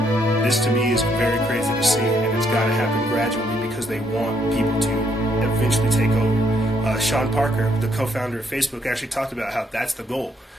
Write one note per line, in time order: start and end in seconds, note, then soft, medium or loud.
0.00 0.91 A2 soft
0.00 0.48 E4 soft
0.00 0.70 D5 soft
0.04 0.49 E4 soft
0.04 0.48 B4 soft
0.49 0.94 F#4 soft
0.49 2.31 B4 soft
0.94 1.37 A1 soft
0.94 3.61 A2 soft
0.94 1.40 E4 soft
0.94 1.15 C#5 medium
1.17 1.63 E5 medium
1.40 1.86 C#4 soft
1.40 1.64 C#4 soft
1.64 2.34 E4 soft
1.64 1.86 G#5 medium
1.86 2.33 A4 soft
1.86 2.10 F#5 medium
2.11 2.19 E5 soft
2.33 2.82 F4 soft
2.33 2.84 F4 soft
2.33 2.83 A4 soft
2.33 2.58 D5 soft
2.60 2.84 C#5 soft
2.83 3.33 D4 soft
2.83 3.34 D4 soft
2.83 3.34 B4 soft
2.83 3.60 D5 soft
3.34 3.60 F4 soft
3.34 3.64 F4 soft
3.34 3.64 A4 soft
3.86 7.73 A1 soft
3.86 7.73 A2 soft
3.86 7.72 A3 soft
3.86 7.73 C#4 soft
3.86 7.73 E4 soft
3.86 7.73 A4 soft